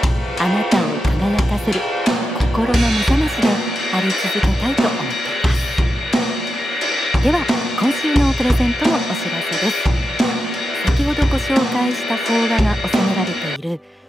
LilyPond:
\new DrumStaff \with { instrumentName = "Drums" } \drummode { \time 4/4 \tempo 4 = 88 <bd cymr>8 cymr8 <cymr sn>8 <bd cymr>8 <bd cymr>8 cymr8 <cymr sn>8 <bd cymr>8 | <cymc bd>8 <cymc bd>8 <cymc sn>8 cymc8 cymc8 <cymc bd>8 <cymc sn>8 cymc8 | <cymc bd>8 <cymc bd>8 <cymc sn>8 cymc8 cymc8 <cymc bd>8 <cymc sn>8 cymc8 | <cymc bd>8 <cymc bd>8 <cymc sn>8 cymc8 cymc8 <cymc bd>8 <cymc sn>8 cymc8 |
<cymc bd>8 <cymc bd>8 <cymc sn>8 cymc8 cymc8 <cymc bd>8 <cymc sn>8 cymc8 | }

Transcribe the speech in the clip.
あなたを輝かせる心の目覚ましであり続けたいと思っています。では今週のプレゼントのお知らせです。先ほどご紹介した法話が収められている